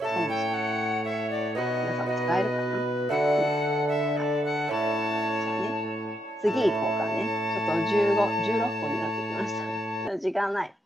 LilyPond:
<<
  \new Staff \with { instrumentName = "Recorder" } { \time 3/4 \key a \major \tempo 4 = 108 a''8 g''8 fis''4 e''8 d''8 | dis''4 dis''4. r8 | fis''4. e''8 d''8 fis''8 | a''2 r4 |
a''2.~ | a''2. | }
  \new Staff \with { instrumentName = "Viola" } { \time 3/4 \key a \major cis''2 cis''4 | b'4 b'2 | a'2 a'4 | cis''2~ cis''8 r8 |
cis''2.~ | cis''2. | }
  \new Staff \with { instrumentName = "Lute" } { \time 3/4 \key a \major <cis' e' a'>2. | <b dis' fis'>4 <b dis' fis'>2 | <a d' fis'>2. | <a cis' e'>2. |
<a, a cis' e' cis''>2.~ | <a, a cis' e' cis''>2. | }
  \new Staff \with { instrumentName = "Lute" } { \clef bass \time 3/4 \key a \major a,2. | b,2. | d2. | a,2~ a,8 r8 |
r2. | r2. | }
  \new Staff \with { instrumentName = "Trombone" } { \clef bass \time 3/4 \key a \major a,2. | b,2. | d2. | a,2~ a,8 r8 |
a,2.~ | a,2. | }
>>